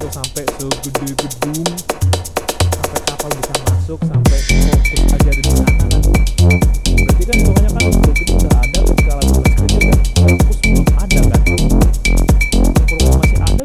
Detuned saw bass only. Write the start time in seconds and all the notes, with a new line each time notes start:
4.49 F1
4.96 F1
5.44 C2
5.79 G1
5.91 G1
6.03 G1
6.38 F2
6.85 F1
7.33 F1
7.68 F1
7.80 F2
7.92 F1
8.27 F1
8.74 F1
9.22 C2
9.57 G1
9.69 G1
9.81 G1
10.16 F2
10.63 F1
11.11 D#1
11.46 F2
11.58 D#1
11.70 F1
12.05 F1
12.52 F1
13.00 C2
13.35 G1
13.47 G1